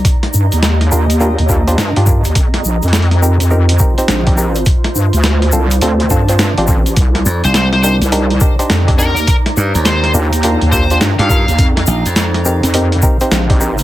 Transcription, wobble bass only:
X:1
M:4/4
L:1/16
Q:"Swing 16ths" 1/4=104
K:Eblyd
V:1 name="Wobble bass" clef=bass
z2 G,, E,,3 E,,3 E,,3 G,, G,,2 E,, | F,,2 B,,, F,,4 F,,3 z2 B,,,4 | z2 G,, D,,3 C,,2 D,,2 G,,3 A,,,3 | C,,2 z4 z C,,3 z2 F,,4 |
z6 E,,3 E,,3 G,, z2 E,, | F,,2 z4 z F,,3 z2 B,,,4 |]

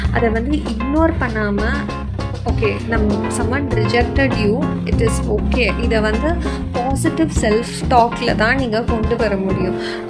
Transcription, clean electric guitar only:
X:1
M:4/4
L:1/16
Q:1/4=98
K:Bbm
V:1 name="Clean electric guitar"
z [A,DFd] z3 [A,DFc] z4 [A,DFd] [A,DFd] [A,DFc] z [A,DFd] z | z [A,DFd] z3 [A,DFc] z3 [A,DFc] z2 [A,DFc] z [A,DFd] z | z [A,DFd] z3 [A,DFc] z2 [A,DFc] z [A,DFd] z [A,DFc] z [A,DFd] z | z [A,DFc] z3 [A,DFB] z4 [A,DFc] [A,DFc] [A,DFB] z [A,DFc] z |]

